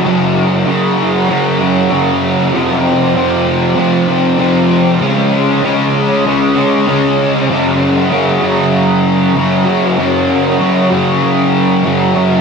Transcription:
X:1
M:4/4
L:1/8
Q:1/4=97
K:Gblyd
V:1 name="Distorted electric guitar" clef=bass
[G,,D,G,]2 [G,,D,G,]2 [G,,D,G,] [D,G,] [G,,D,G,]2 | [F,,C,F,]2 [F,,C,F,]2 [F,,C,F,] [C,F,] [F,,C,F,]2 | [D,A,D]2 [D,A,D]2 [D,A,D] [A,D] [D,A,D]2 | [G,,D,G,]2 [G,,D,G,] [D,G,]3 [G,,D,G,] [D,G,] |
[G,,D,G,]2 [G,,D,G,] [D,G,]3 [G,,D,G,] [D,G,] |]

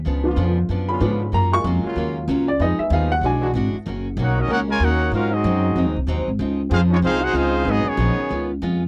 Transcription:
X:1
M:4/4
L:1/8
Q:"Swing" 1/4=189
K:Dbmix
V:1 name="Trumpet section"
z8 | z8 | z8 | z2 [EBdg] [DGBe] [EBdg] [FBda] [EBdg]2 |
[DGBf] [=CGAe]4 z3 | z2 [EA=cf] [A,EFd] [EAcf] [EAcg] [EAcf]2 | [CGAe] [CGAd]4 z3 |]
V:2 name="Upright piano"
z4 z c'3 | b d' z4 z =d | e _f =f g ^g2 z2 | z8 |
z8 | z8 | z8 |]
V:3 name="Upright piano"
z [F,C=D] z4 [F,CD] z | z [A,B,F]6- [A,B,F] | [A,CE]3 z [^F,^G,=D] z3 | z8 |
z8 | z8 | z8 |]
V:4 name="Trombone section"
z8 | z8 | z8 | z2 [B,DG] [G,B,E] [B,DG] A, [B,DG]2 |
F [G,=CE]4 z3 | z2 [A,=CF] [F,A,D] [A,CF] G [A,CF]2 | [G,CE] [E,G,D]4 z3 |]
V:5 name="Steel-string acoustic guitar"
[D,F,C=D] z [_D,F,C=D] z [_D,F,C=D] z [_D,F,C=D] z | [G,B,DF] z [G,B,DF] z [G,B,DF] z [G,B,DF] z | [F,CEA] z [F,CEA] z [=E,^G,=D^F] z [E,G,DF] z | [E,B,DG] z [E,B,DG] z [E,B,DG] z [E,B,DG] z |
[A,,G,=CE] z [A,,G,CE] z [A,,G,CE] z [A,,G,CE] z | [D,F,=CE] z [D,F,CE] z [D,F,CE] z [D,F,CE] z | [A,,G,CE] z [A,,G,CE] z [D,A,CF] z [D,A,CF] z |]
V:6 name="Trombone section"
z [=D,CF]3 z [D,C_DF]3 | z3 [D,G,B,F]3 z2 | z4 z [=E,^G,=D^F] z2 | z8 |
z8 | z8 | z8 |]
V:7 name="Upright bass" clef=bass
D,,2 F,,2 G,,2 A,,2 | G,,2 F,, z E,,2 D,,2 | F,, z E,,2 =B,,,2 ^G,,, z | G,,,2 C,,2 D,,2 E,,2 |
A,,2 G,,2 (3F,, E,, =C,, (3E,, C,, A,,, | D,,2 F,,2 =C,,2 D,,2 | A,,, z B,,, z D,,2 F,,2 |]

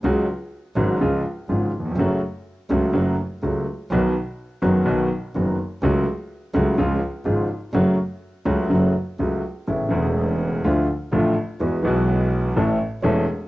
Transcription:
X:1
M:4/4
L:1/16
Q:1/4=125
K:F#m
V:1 name="Grand piano" clef=bass
[C,,C,F,G,F]2 z4 [G,,,G,,C,F,G,F]2 [C,,C,^E,G,^E]2 z2 [G,,,G,,C,E,G,E]2 z/2 ^D,,/2 =E,,/2 ^E,,/2 | [F,,C,F,A,F]2 z4 [C,,C,F,A,F]2 [F,,C,F,A,F]2 z2 [C,,C,F,A,F]2 z2 | [B,,,B,,^D,F,B,F]2 z4 [F,,,F,,D,F,B,F]2 [B,,,B,,D,F,B,F]2 z2 [F,,,F,,D,F,B,F]2 z2 | [C,,C,F,A,F]2 z4 [C,,C,F,A,F]2 [C,,C,^E,G,^E]2 z2 [G,,,G,,C,E,G,E]2 z2 |
[F,,C,F,A,F]2 z4 [C,,C,F,A,F]2 [F,,C,F,A,F]2 z2 [C,,C,F,A,F]2 z2 | [K:A] [A,,,A,,C,A,B,E]2 [E,,,E,,C,A,B,E]6 [D,,D,=F,A,=F]2 z2 [A,,,A,,D,F,A,F]2 z2 | [E,,E,G,B,F]2 [B,,,B,,E,G,B,F]6 [A,,,A,,E,A,CA]2 z2 [E,,,E,,E,A,CA]2 z2 |]
V:2 name="Double bass" clef=bass
C,,2 z4 G,,,2 C,,2 z2 G,,,2 z2 | F,,,2 z4 C,,2 F,,,2 z2 C,,2 z2 | B,,,2 z4 F,,,2 B,,,2 z2 F,,,2 z2 | C,,2 z4 C,,2 C,,2 z2 G,,,2 z2 |
F,,,2 z4 C,,2 F,,,2 z2 C,,2 z2 | [K:A] A,,,2 E,,,6 D,,2 z2 A,,,2 z2 | E,,2 B,,,6 A,,,2 z2 E,,,2 z2 |]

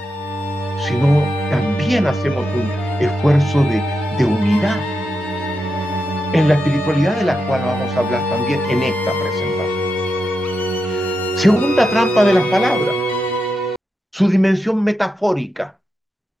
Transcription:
X:1
M:3/4
L:1/8
Q:1/4=77
K:Gm
V:1 name="Violin"
a2 g2 d2 | e f g2 a c' | b2 a2 e2 | f g a2 c'2 |
[K:F#] c'3 f' e'2 | d'2 c'2 b z |]
V:2 name="Violin"
B6 | A6- | A6 | B6- |
[K:F#] _B6 | B6 |]
V:3 name="Viola"
D6 | E6- | E2 D4- | D6 |
[K:F#] F6- | F6 |]
V:4 name="Cello" clef=bass
G,,6- | G,,6 | ^F,,6 | G,,6 |
[K:F#] F,,6 | B,,6 |]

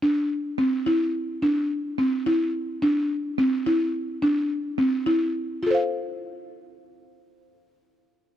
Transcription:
X:1
M:5/8
L:1/8
Q:1/4=107
K:Cmix
V:1 name="Marimba"
D2 C E2 | D2 C E2 | D2 C E2 | D2 C E2 |
[FAcf]4- [FAcf]- | [FAcf]4- [FAcf] |]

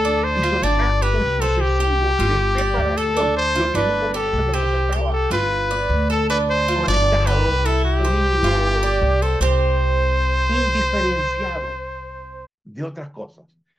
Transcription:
X:1
M:4/4
L:1/8
Q:1/4=154
K:Gmix
V:1 name="Trumpet"
A c2 d2 B2 A | G6- G A- | A c2 B2 A2 G- | G z A B4 A |
B c2 d2 B2 A | G6- G A | c8- | c8 |]
V:2 name="Cuban tres"
D2 F D2 G2 C- | C G2 F2 d2 A | D2 F D2 G2 C- | C G2 F2 d2 A |
D2 F D2 G2 E- | E c2 F2 d2 c | [CGc]8- | [CGc]8 |]
V:3 name="Upright bass" clef=bass
D,,3 G,,,3 C,,2- | C,,3 G,,,3 D,,2- | D,,3 G,,,3 C,,2- | C,,3 G,,,3 D,,2- |
D,,3 G,,,3 C,,2- | C,,3 G,,,3 C,,2 | C,,8- | C,,8 |]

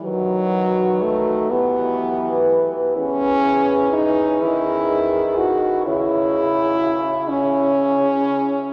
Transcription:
X:1
M:6/8
L:1/8
Q:3/8=41
K:Em
V:1 name="French horn"
B3 B3 | [K:Elyd] B3 B3 | c2 z c3 |]
V:2 name="French horn"
F3 G3 | [K:Elyd] G3 G3 | G2 z G3 |]
V:3 name="French horn"
F,2 A, B,2 z | [K:Elyd] C2 D E2 F | E3 C3 |]
V:4 name="French horn" clef=bass
^D,3 E,3 | [K:Elyd] E,3 D,3 | C,4- C, z |]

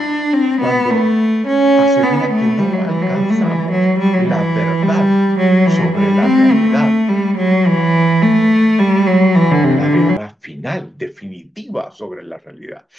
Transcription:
X:1
M:12/8
L:1/16
Q:3/8=71
K:Amix
V:1 name="Cello" clef=bass
D2 =C2 B,2 A,4 ^C4 B,2 A,2 G, F, E, F, G, A, | [K:Em] E,2 F,2 G, F, E,4 G,4 F,2 E,2 G,2 C2 A,2- | A,2 G,2 F,2 E,4 A,4 G,2 F,2 E, D, C, D, E, F, |]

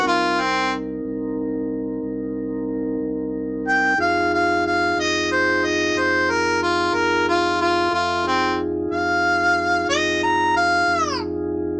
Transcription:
X:1
M:12/8
L:1/8
Q:3/8=61
K:Fdor
V:1 name="Harmonica"
F C z8 z g | f f f e c e c B F B F F | F C z f3 e b f2 z2 |]
V:2 name="Tonewheel organ"
[CEB]12 | [EFA]12 | [F=A=e] [_EF_A]8- [EFA]3 |]
V:3 name="Sub bass" clef=bass
C,,3 C,,3 C,,3 C,,3 | F,,3 F,,3 F,,3 F,,3 | F,,3 F,,3 F,,3 F,,3 |]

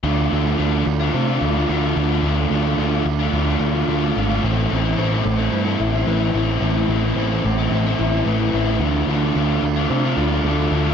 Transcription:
X:1
M:4/4
L:1/16
Q:1/4=110
K:Ddor
V:1 name="Twelve-string acoustic guitar"
D4 D2 D2 D2 F2 A2 F2 | D4 D2 D2 D2 F2 A2 F2 | A,4 C2 A,2 C2 E2 B2 E2 | A,4 C2 A,2 C2 E2 B2 E2 |
D4 D2 D2 D2 F2 A2 F2 |]
V:2 name="Overdriven electric guitar"
[D,A,DF]2 [D,A,DF]2 [D,A,DF] [A,DF]2 [A,DF]2 [A,DF]3 [D,A,DF] [A,DF] [D,A,DF] [A,DF] | [D,A,DF]2 [D,A,DF]2 [D,A,DF] [A,DF]2 [A,DF]2 [A,DF]3 [D,A,DF] [A,DF] [D,A,DF] [A,DF] | [A,,E,A,CE]2 [E,A,CE]2 [A,,E,A,CE] [A,CE]2 [A,CE]2 [A,CE]3 [A,,E,A,CE] [A,CE] [E,A,CE] [A,CE] | [A,,E,A,CE]2 [E,A,CE]2 [A,,E,A,CE] [A,CE]2 [A,CE]2 [A,CE]3 [A,,E,A,CE] [A,CE] [E,A,CE] [A,CE] |
[D,A,DF]2 [D,A,DF]2 [D,A,DF] [A,DF]2 [A,DF]2 [A,DF]3 [D,A,DF] [A,DF] [D,A,DF] [A,DF] |]
V:3 name="Overdriven electric guitar"
[D,A,DF]2 [D,A,DF] [A,DF] [D,A,DF]2 [D,A,DF] [A,DF] [D,A,DF] [A,DF]2 [A,DF] [D,A,DF]2 [D,A,DF] [A,DF] | [D,A,DF]2 [D,A,DF] [A,DF] [D,A,DF]2 [D,A,DF] [A,DF] [D,A,DF] [A,DF]2 [A,DF] [D,A,DF]2 [D,A,DF] [A,DF] | [A,,E,A,CE]2 [E,A,CE] [A,CE] [A,,E,A,CE]2 [E,A,CE] [A,CE] [E,A,CE] [A,CE]2 [A,CE] [A,,E,A,CE]2 [E,A,CE] [A,CE] | [A,,E,A,CE]2 [E,A,CE] [A,CE] [A,,E,A,CE]2 [E,A,CE] [A,CE] [E,A,CE] [A,CE]2 [A,CE] [A,,E,A,CE]2 [E,A,CE] [A,CE] |
[D,A,DF]2 [D,A,DF] [A,DF] [D,A,DF]2 [D,A,DF] [A,DF] [D,A,DF] [A,DF]2 [A,DF] [D,A,DF]2 [D,A,DF] [A,DF] |]
V:4 name="Picked electric bass" clef=bass
D,,2 D,,2 D,,2 D,,2 C,2 D,,2 D,,2 D,,2 | D,,2 D,,2 D,,2 D,,2 D,,2 D,,2 D,,2 _A,,,2 | A,,,2 A,,,2 A,,,2 A,,,2 G,,2 A,,,2 A,,,2 A,,,2 | A,,,2 A,,,2 A,,,2 A,,,2 A,,,2 A,,,2 A,,,2 A,,,2 |
D,,2 D,,2 D,,2 D,,2 C,2 D,,2 D,,2 D,,2 |]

